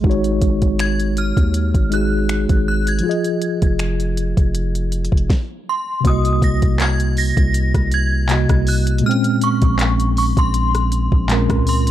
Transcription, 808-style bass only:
0.04 0.40 G#1 loud
0.42 1.33 G#1 loud
1.37 1.73 D#2 loud
1.74 2.46 G#1 medium
2.50 3.02 G#1 loud
3.62 4.34 F1 loud
4.37 5.09 F1 loud
5.12 5.29 F1 loud
6.05 6.41 C2 loud
6.42 7.33 C2 loud
7.37 7.73 C2 loud
7.74 8.46 C2 loud
8.50 9.02 C2 loud
9.62 10.34 A#1 loud
10.37 11.09 A#1 loud
11.12 11.48 A#1 loud
11.50 11.90 C#2 loud

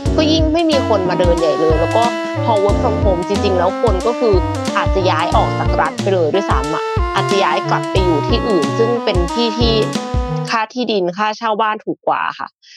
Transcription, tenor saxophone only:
0.73 1.08 E4 loud
1.06 1.41 D#4 loud
1.39 1.73 F#4 loud
1.72 2.39 E4 loud
2.38 3.04 D4 medium
3.03 3.37 D#4 medium
3.36 3.70 B3 medium
3.69 4.04 C4 medium
4.02 4.37 D4 medium
4.35 4.58 D#4 medium
4.56 4.71 C4 medium
4.69 5.03 D4 medium
5.02 5.36 D#4 medium
5.35 5.67 F4 medium
5.68 5.98 D4 medium
6.34 6.54 E4 medium
6.53 7.00 A4 loud
6.99 7.66 F4 loud
7.65 7.97 E4 medium
7.97 8.32 D#4 loud
8.31 8.98 C#4 loud
8.97 9.17 B3 medium
9.16 9.29 C#4 medium
9.29 9.64 D#4 medium
9.62 9.95 C#4 medium
9.95 10.55 B3 medium

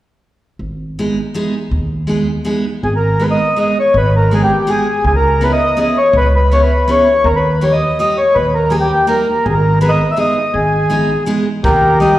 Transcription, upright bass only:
0.59 1.08 G#1 medium
1.71 2.19 D#2 medium
2.83 3.32 G#1 medium
3.94 4.42 G#1 loud
5.04 5.52 C#2 medium
6.13 6.62 C#2 medium
7.24 7.73 D#2 medium
8.36 8.83 D#2 medium
9.46 9.93 G#1 medium
10.54 11.02 G#1 medium
11.65 12.12 D#2 medium

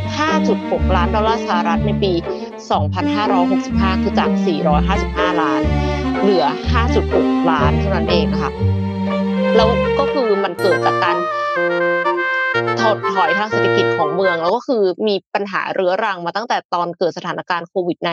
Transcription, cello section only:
0.05 0.13 A3 medium
0.29 0.61 G3 medium
0.62 0.77 A#3 medium
0.78 1.27 A#3 medium
1.28 2.27 A3 soft
3.01 3.23 D4 medium
3.25 3.73 C4 medium
3.74 4.10 A#3 medium
4.11 4.16 A3 medium
4.23 4.58 G3 medium
4.59 4.71 F3 soft
4.95 5.03 F4 medium
5.19 5.65 D#4 medium
5.67 6.03 D4 medium
6.04 6.08 C4 medium
6.15 6.51 C4 medium
6.51 6.87 A#3 medium
6.88 6.96 D4 medium
7.12 7.59 C4 medium
7.59 7.91 A#3 medium
7.93 7.99 A3 medium
8.09 8.41 G3 medium
8.42 8.59 F#3 soft
8.59 10.34 G3 soft

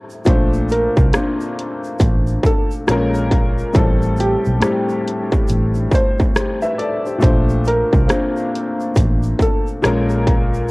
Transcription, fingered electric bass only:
0.27 0.87 A#1 loud
0.98 1.11 C2 medium
2.00 2.37 A1 medium
2.89 3.62 A#1 medium
3.75 4.35 A1 loud
4.47 4.60 B1 medium
5.50 5.86 A1 medium
7.23 7.83 A#1 loud
7.94 8.07 C2 medium
8.96 9.33 A1 medium
9.85 10.71 A#1 loud

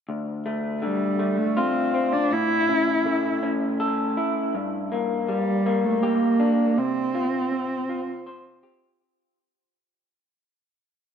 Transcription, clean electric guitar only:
0.09 1.95 D2 soft
0.46 1.19 A3 soft
0.82 2.31 D3 soft
1.19 2.68 A3 soft
1.57 2.31 F4 soft
1.94 2.32 C4 soft
2.31 4.17 A2 soft
2.69 3.42 C#4 soft
3.06 4.54 A3 soft
3.43 4.54 C#4 soft
3.80 4.54 A4 soft
4.17 4.54 E4 soft
4.55 6.40 G2 soft
4.92 5.65 A#3 soft
5.29 7.18 G3 soft
5.66 6.77 A#3 soft
6.03 7.18 G4 medium
6.40 6.77 D4 soft
6.78 8.63 C3 soft
7.15 7.88 F4 soft
7.52 9.00 C4 soft
7.89 9.00 F4 soft
8.27 9.01 C5 soft
8.63 9.00 G4 soft

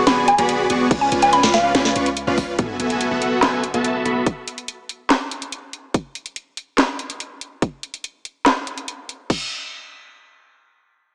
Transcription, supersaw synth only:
0.07 0.27 B3 medium
0.07 0.27 F#4 medium
0.07 0.27 G#4 medium
0.07 0.27 D5 medium
0.07 0.27 G#5 loud
0.38 0.67 B3 medium
0.38 0.67 F#4 medium
0.38 0.67 G#4 medium
0.38 0.67 D5 medium
0.38 0.67 B5 medium
0.70 0.88 B3 loud
0.70 0.88 F#4 medium
0.70 0.88 G#4 medium
0.70 0.88 D5 medium
0.70 0.88 C#6 loud
0.91 1.09 C#4 loud
0.91 1.09 F4 medium
0.91 1.09 D5 medium
0.91 1.09 G#5 loud
1.12 1.41 C#4 medium
1.12 1.41 F4 medium
1.12 1.41 B4 medium
1.12 1.41 D5 medium
1.12 1.41 G#5 medium
1.43 1.72 C#4 medium
1.43 1.72 F4 medium
1.43 1.72 B4 medium
1.43 1.72 D5 medium
1.43 1.72 F5 medium
1.75 1.94 C#4 medium
1.75 1.94 F4 medium
1.75 1.94 B4 medium
1.75 1.94 D5 medium
1.75 1.94 G#5 loud
1.96 2.08 C#4 medium
1.96 2.08 F4 medium
1.96 2.09 B4 medium
1.96 2.08 D5 medium
1.96 2.08 C#6 medium
2.27 2.56 C#4 medium
2.27 2.56 F4 medium
2.27 2.56 B4 medium
2.27 2.56 D5 medium
2.27 2.56 F5 medium
2.58 2.77 B3 medium
2.58 2.77 F#4 medium
2.58 2.77 A4 medium
2.58 2.77 E5 medium
2.58 2.77 G#5 loud
2.80 3.09 B3 medium
2.80 3.09 F#4 medium
2.80 3.09 A4 medium
2.80 3.09 E5 medium
2.80 3.09 G#5 medium
3.11 3.40 B3 medium
3.11 3.40 F#4 medium
3.11 3.40 A4 medium
3.11 3.40 E5 medium
3.11 3.40 F#5 medium
3.42 3.63 B3 medium
3.42 3.63 F#4 medium
3.42 3.63 A4 medium
3.42 3.63 E5 medium
3.42 3.63 G#5 loud
3.74 4.03 B3 medium
3.74 4.03 F#4 medium
3.74 4.03 A4 medium
3.74 4.03 E5 medium
3.74 4.03 A5 medium
4.05 4.24 B3 medium
4.05 4.24 F#4 medium
4.05 4.24 A4 medium
4.05 4.24 E5 medium
4.05 4.24 B5 loud

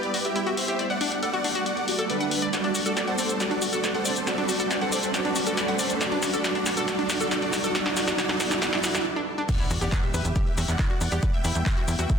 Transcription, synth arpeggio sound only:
0.14 0.18 F#4 medium
0.36 0.46 E4 medium
0.46 0.51 F#4 loud
0.68 0.78 G4 loud
0.79 0.83 D5 loud
0.90 0.94 F#5 medium
1.01 1.11 D4 loud
1.23 1.33 A4 medium
1.33 1.37 F#4 medium
1.44 1.48 D4 medium
1.55 1.65 F#4 loud
1.99 2.05 A4 loud
2.10 2.20 D5 medium
2.20 2.24 F#5 loud
2.42 2.49 D5 loud
2.64 2.68 D4 medium
2.75 2.79 F#4 medium
2.86 2.92 A4 medium
2.97 3.07 D5 medium
3.07 3.17 F#5 medium
3.18 3.28 D5 medium
3.51 3.55 D4 medium
3.62 3.66 F#4 medium
3.73 3.79 A4 loud
3.84 3.94 D5 medium
3.94 4.04 F#5 medium
4.05 4.15 D5 loud
4.38 4.42 D4 medium
4.49 4.53 F#4 medium
4.60 4.66 A4 medium
4.70 4.80 D5 medium
4.81 4.91 F#5 medium
4.92 5.02 D5 loud
5.25 5.29 D4 medium
5.36 5.40 F#4 medium
5.47 5.53 A4 loud
5.57 5.67 D5 medium
5.68 5.78 F#5 medium
5.79 5.89 D5 loud
6.12 6.16 D4 medium
6.23 6.27 F#4 medium
6.34 6.40 A4 loud
6.55 6.59 D4 medium
6.66 6.70 F#4 medium
6.77 6.84 A4 loud
6.99 7.03 D4 medium
7.10 7.14 F#4 medium
7.21 7.27 A4 loud
7.42 7.46 D4 medium
7.53 7.57 F#4 medium
7.64 7.71 A4 loud
7.86 7.90 D4 medium
8.07 8.11 D4 medium
8.29 8.33 D4 medium
8.51 8.55 D4 medium
8.73 8.77 D4 medium
8.94 8.98 D4 medium
9.16 9.20 D4 medium
9.38 9.42 D4 medium
9.60 9.64 E4 medium
9.70 9.74 F#4 medium
9.81 9.88 G4 loud
9.92 10.02 B4 medium
10.03 10.13 E5 medium
10.14 10.24 B4 loud
10.36 10.40 G4 loud
10.57 10.61 F#4 medium
10.79 10.89 E4 medium
10.90 10.94 F#4 loud
11.12 11.22 G4 loud
11.23 11.27 B4 loud
11.34 11.38 E5 medium
11.44 11.54 E4 loud
11.66 11.76 G4 medium
11.77 11.81 F#4 loud
11.88 11.92 E4 medium
11.99 12.09 F#4 loud

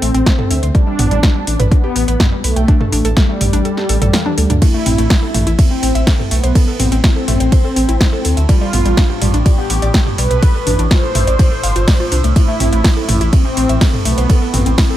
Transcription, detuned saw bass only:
0.02 0.10 A1 loud
0.14 0.22 A1 medium
0.51 0.58 D2 loud
0.63 0.70 D2 medium
0.99 1.07 A1 loud
1.11 1.19 A1 medium
1.47 1.55 A1 medium
1.60 1.67 A1 medium
1.96 2.04 A1 loud
2.08 2.16 A1 medium
2.44 2.52 B1 medium
2.56 2.64 B1 medium
2.93 3.00 A1 loud
3.05 3.12 A1 medium
3.41 3.49 A1 loud
3.53 3.61 A1 medium
3.89 3.97 A1 medium
4.02 4.09 A1 medium
4.38 4.46 D2 loud
4.50 4.58 D2 medium
4.86 4.94 A1 loud
4.98 5.06 A1 medium
5.35 5.42 A1 medium
5.47 5.54 A1 medium
5.83 5.91 A1 medium
5.95 6.03 A1 medium
6.31 6.39 B1 loud
6.44 6.51 B1 medium
6.80 6.87 A1 loud
6.92 7.00 A1 medium
7.28 7.36 A1 loud
7.40 7.48 A1 medium
7.76 7.84 A1 loud
7.89 7.96 A1 medium
8.25 8.33 D2 loud
8.37 8.45 D2 medium
8.73 8.81 A1 loud
8.86 8.93 A1 medium
9.22 9.29 A1 loud
9.34 9.41 A1 medium
9.70 9.78 A1 medium
9.82 9.90 A1 medium
10.18 10.26 B1 medium
10.31 10.38 B1 medium
10.67 10.75 A1 loud
10.79 10.87 A1 medium
11.15 11.23 A1 loud
11.27 11.35 A1 medium
11.63 11.71 G1 medium
11.76 11.83 G1 medium
12.12 12.20 C2 medium
12.24 12.32 C2 medium
12.60 12.68 A1 loud
12.73 12.80 A1 medium
13.09 13.17 A1 loud
13.21 13.29 A1 medium
13.57 13.65 A1 medium
13.69 13.77 A1 medium
14.05 14.13 B1 medium
14.18 14.25 B1 medium
14.54 14.62 A1 loud
14.66 14.74 A1 medium

